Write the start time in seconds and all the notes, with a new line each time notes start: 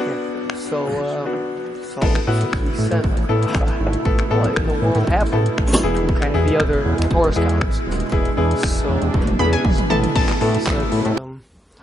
Already playing: B3
0.00 D4 F#4
0.50 finger snap
1.25 B3 D4 F#4
2.02 A1 B2 A3 B3 E4 A4, kick, crash
2.15 finger snap, closed hi-hat
2.27 A2 B3 E4 F#4
2.41 closed hi-hat
2.53 A1, finger snap, kick
2.66 closed hi-hat
2.78 A2
2.91 A2, closed hi-hat
3.04 A1, kick
3.17 A1, closed hi-hat
3.29 A2 B3 E4 A4
3.43 closed hi-hat
3.54 A1, finger snap, kick
3.68 closed hi-hat
3.80 G#1
3.93 closed hi-hat
4.05 A1 B3 E4 A4, kick
4.18 finger snap, closed hi-hat
4.30 A2 B3 E4 A4
4.44 closed hi-hat
4.56 A1, finger snap, kick
4.70 closed hi-hat
4.82 A2
4.95 A2, closed hi-hat
5.07 A1, kick
5.20 A1, closed hi-hat
5.32 A2 B3 E4 A4
5.46 closed hi-hat
5.58 A1, finger snap, kick
5.71 closed hi-hat
5.83 E1 G#3 B3 E4 G#4
5.97 closed hi-hat
6.09 kick
6.22 finger snap, closed hi-hat
6.34 E2 B3 E4 G#4
6.48 closed hi-hat
6.60 E1, finger snap, kick
6.73 closed hi-hat
6.85 E2
6.98 E2, closed hi-hat
7.11 E1, kick
7.24 E1, closed hi-hat
7.36 E2 B3 E4 G#4
7.49 closed hi-hat
7.61 G#1, finger snap, kick
7.75 closed hi-hat
7.87 D#1 D4
8.00 closed hi-hat
8.12 E1 B3 E4 G#4, kick
8.25 closed hi-hat
8.37 E2 B3 E4 G#4
8.51 closed hi-hat
8.63 E1, finger snap, kick
8.77 closed hi-hat
8.89 E2
9.02 E2, closed hi-hat
9.14 E1, kick, high tom
9.27 E1, closed hi-hat
9.39 E2 B3 E4 G#4 B5, mid tom
9.53 G#5, closed hi-hat
9.65 E1, kick, mid tom
9.78 closed hi-hat, mid tom
9.90 A1 B2 A3 B3 E4 A4 A5, floor tom
10.03 closed hi-hat, floor tom
10.15 A1 B2 A3 B3 E4 A4 A5, kick, crash
10.29 clap, closed hi-hat
10.41 A2 B3 E4 A4, open hi-hat
10.54 closed hi-hat
10.66 A1 B3 E4 A4, kick, clap, tambourine
10.80 closed hi-hat
10.92 A2, open hi-hat
11.05 A2, closed hi-hat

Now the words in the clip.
Yeah. So uh, so so he said like wow, like what in the world happened to kind of the other Torah scholars. So they you know, they said, um,